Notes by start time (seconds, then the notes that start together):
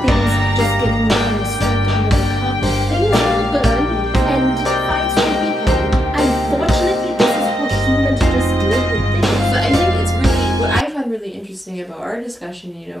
0.07 G1 G2 D3 G3 A#3 D4 G4 A#4 D5 A#5, kick, crash
0.58 G3 A#3 D4 G4 A#4 F5, hi-hat pedal, open hi-hat
0.84 G#1
1.08 G3 A#3 D4 G4 A#4 D5, snare, hi-hat pedal, open hi-hat
1.13 G5
1.37 G5
1.59 G1 G3 A#3 D4 G4 A#4 D5, hi-hat pedal, open hi-hat
1.87 snare
2.10 G2 D3 G3 A#3 D4 G4 A#4 D5 G5, kick, hi-hat pedal, open hi-hat
2.62 G1 A#3 D4 G4 A#4 C5, hi-hat pedal, open hi-hat
2.89 F5
3.12 A#1 G3 A#3 D4 G4 A#4 D5, snare, hi-hat pedal, open hi-hat
3.63 A#1 G3 A#3 D4 G4 A#4 D5 G5, kick, hi-hat pedal, open hi-hat
4.14 C2 C3 G3 A#3 C4 D#4 G4 A#4 C5, kick, hi-hat pedal, open hi-hat
4.64 A#3 C4 D#4 G4 A#4 D5, hi-hat pedal, open hi-hat
4.90 C2
5.15 G3 A#3 C4 D#4 G4 A#4 D#5, snare, hi-hat pedal, open hi-hat
5.67 D2 C4 D#4 G4 A#4 C5, kick, hi-hat pedal, open hi-hat
5.93 kick
6.17 C3 G3 A#3 C4 D#4 G4 A#4 C5, hi-hat pedal, open hi-hat
6.68 C2 C4 D#4 G4 A#4 D#5, kick, hi-hat pedal, open hi-hat
7.18 G3 A#3 C4 D#4 G4 A#4 D#5, snare, hi-hat pedal, open hi-hat
7.23 F5
7.48 D#5
7.69 G1 C4 D#4 G4 A#4 D#5, hi-hat pedal, open hi-hat
8.20 F1 F3 G#3 C4 D#4 F4 G#4 C5, kick, hi-hat pedal, open hi-hat
8.24 D#5
8.71 C4 D#4 F4 G#4 C5, hi-hat pedal, open hi-hat
8.98 G1
9.22 F3 C4 D#4 F4 G#4 C5, snare, hi-hat pedal, open hi-hat
9.26 F5
9.72 F1 C4 D#4 F4 G#4 D5, hi-hat pedal, open hi-hat
10.24 F3 C4 D#4 F4 G#4 A#4 G#5, kick, hi-hat pedal, open hi-hat
10.75 F1 C4 D#4 F4 G#4 C5, hi-hat pedal, open hi-hat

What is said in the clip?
things just getting uh, swept under the carpet. Things will burn, and fights will be had. Unfortunately, this is how humans just deal with things. But I think it's really what I find really interesting about our discussion, you know,